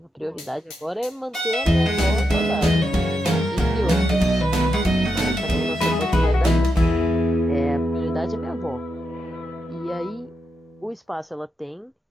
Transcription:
0.38 closed hi-hat
0.70 closed hi-hat
1.02 closed hi-hat
1.34 F#5, closed hi-hat
1.53 E5
1.66 E2 E3 B3 D#4 G#4 D#5, kick, ride
1.86 G#3 F#5
1.97 C#2 E3 B3 D#4 G#4, snare, hi-hat pedal, ride
2.18 ride
2.30 D#2 E3 G#3 B3 D#4 G#4 E5, kick, ride
2.61 E2 E3 B3 D#4 G#4 D#5, snare, hi-hat pedal, ride
2.82 C#3 C#5
2.93 F#2 C#3 E3 A#3 C#4 F#4, kick, ride
3.25 A#2 C#3 E3 A#3 C#4 F#4 A#4, snare, hi-hat pedal, ride
3.57 C#2 A#2 C#3 E3 A#3 C#4 F#4 A#4, kick, ride
3.88 C#3 E3 F#3 A#3 C#4 F#4 F#5, snare, hi-hat pedal, ride
4.09 F#3 D#5, ride
4.20 B1 B2 F#3 A3 D#4 F#4, kick, ride
4.41 D#3 B4
4.52 B2 F#3 A3 D#4 F#4, snare, hi-hat pedal, ride
4.73 G#3 F#5, ride
4.84 F#1 B2 F#3 A3 D#4 F#4 D#5, kick, ride
5.05 A3 F#5
5.17 B2 F#3 A3 D#4 F#4, snare, hi-hat pedal, ride
5.37 G#3 E5, ride
5.48 E2 E3 B3 D#4 G#4, kick, ride
5.80 E3 B3 D#4 G#4 B4, snare, hi-hat pedal, ride
5.92 G#4
6.01 F#4, ride
6.12 B1 E3 B3 D#4 G#4 B4, kick, ride
6.23 G#4
6.34 F#4
6.44 E3 B3 D#4 E4 G#4, snare, hi-hat pedal, ride
6.64 ride
6.76 E2 E3 B3 E4 G#4, kick, crash
6.97 cymbal swell

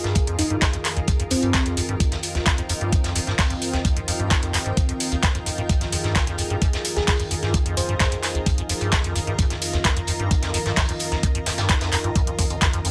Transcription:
Already playing: F2 D#3 F4 G#4 A#4 D#5
0.04 G2, snare, closed hi-hat
0.08 G5
0.15 F2, kick, closed hi-hat
0.27 F2, closed hi-hat
0.39 F2 D#4, closed hi-hat, open hi-hat
0.50 G2 D#4, closed hi-hat
0.62 kick, snare, clap, closed hi-hat
0.73 F2, closed hi-hat
0.85 snare, clap, closed hi-hat, open hi-hat
0.97 D#2, closed hi-hat
1.08 F2, kick, closed hi-hat
1.20 F2, closed hi-hat
1.30 F2 C4, closed hi-hat, open hi-hat
1.42 G2, closed hi-hat
1.54 F2, kick, snare, clap, closed hi-hat
1.66 F2, closed hi-hat
1.77 F2, closed hi-hat, open hi-hat
1.89 G2, closed hi-hat
2.00 C4, kick, closed hi-hat
2.12 F2, snare, closed hi-hat
2.23 closed hi-hat, open hi-hat
2.35 D#2, snare, closed hi-hat
2.46 F2, kick, snare, clap, closed hi-hat
2.58 F2, closed hi-hat
2.69 F2, closed hi-hat, open hi-hat
2.81 G2, closed hi-hat
2.92 F2, kick, closed hi-hat
3.04 F2, snare, closed hi-hat
3.15 F2, closed hi-hat, open hi-hat
3.27 G2, snare, closed hi-hat
3.38 kick, snare, clap, closed hi-hat, open hi-hat
3.50 F2, closed hi-hat
3.62 closed hi-hat, open hi-hat
3.73 D#2, snare, closed hi-hat
3.85 F2, kick, closed hi-hat
3.97 F2, closed hi-hat
4.08 F2, closed hi-hat, open hi-hat
4.20 G2, closed hi-hat
4.30 F2, kick, snare, clap, closed hi-hat
4.43 F2, closed hi-hat
4.54 F2, snare, clap, closed hi-hat, open hi-hat
4.66 G2, closed hi-hat
4.77 kick, closed hi-hat
4.89 F2, closed hi-hat
5.00 closed hi-hat, open hi-hat
5.12 D#2, closed hi-hat
5.23 F2, kick, snare, clap, closed hi-hat
5.35 F2, closed hi-hat
5.46 F2, closed hi-hat, open hi-hat
5.58 G2, closed hi-hat
5.69 F2 G#4, kick, closed hi-hat
5.81 F2, snare, closed hi-hat
5.92 F2, closed hi-hat, open hi-hat
6.04 G2, snare, closed hi-hat
6.15 F2, kick, snare, clap, closed hi-hat
6.27 F2, closed hi-hat
6.38 F2, closed hi-hat, open hi-hat
6.50 G2, closed hi-hat
6.62 G2, kick, closed hi-hat
6.73 F2, snare, closed hi-hat
6.85 closed hi-hat, open hi-hat
6.96 D#2 G#4, snare, closed hi-hat
7.08 F2 G#4, kick, snare, clap, closed hi-hat, open hi-hat
7.20 F2, closed hi-hat
7.31 F2, closed hi-hat, open hi-hat
7.43 G2, snare, closed hi-hat
7.47 A#5
7.54 F2, kick, closed hi-hat
7.66 F2, closed hi-hat
7.77 F2 C5, closed hi-hat, open hi-hat
7.89 G2, closed hi-hat
8.00 G2, kick, snare, clap, closed hi-hat
8.12 F2, closed hi-hat
8.23 snare, clap, closed hi-hat, open hi-hat
8.35 D#2, closed hi-hat
8.46 F2, kick, closed hi-hat
8.58 F2, closed hi-hat
8.69 F2, closed hi-hat, open hi-hat
8.81 G2, closed hi-hat
8.92 F2, kick, snare, clap, closed hi-hat
9.04 F2, closed hi-hat
9.15 F2, closed hi-hat, open hi-hat
9.27 G2, closed hi-hat
9.38 G2 A#4, kick, closed hi-hat
9.50 F2, snare, closed hi-hat
9.62 closed hi-hat, open hi-hat
9.73 D#2, snare, closed hi-hat
9.84 F2, kick, snare, clap, closed hi-hat
9.97 F2, closed hi-hat
10.07 F2, closed hi-hat, open hi-hat
10.20 G2, closed hi-hat
10.31 F2, kick, closed hi-hat
10.42 F2, snare, closed hi-hat
10.54 F2, closed hi-hat, open hi-hat
10.66 G2, snare, closed hi-hat
10.76 G2, kick, snare, clap, closed hi-hat, open hi-hat
10.89 F2, closed hi-hat
10.99 closed hi-hat, open hi-hat
11.12 D#2, snare, closed hi-hat
11.23 F2, kick, closed hi-hat
11.35 F2, closed hi-hat
11.46 F2, snare, closed hi-hat, open hi-hat
11.58 G2, snare, closed hi-hat
11.69 F2, kick, snare, clap, closed hi-hat
11.81 F2, snare, closed hi-hat
11.92 F2, snare, clap, closed hi-hat, open hi-hat
12.04 G2, closed hi-hat
12.15 G2, kick, closed hi-hat
12.27 F2, closed hi-hat
12.39 F2, kick, closed hi-hat, open hi-hat
12.50 F2, closed hi-hat
12.62 F2, kick, snare, clap, closed hi-hat
12.73 F2, closed hi-hat
12.85 F2, closed hi-hat, open hi-hat

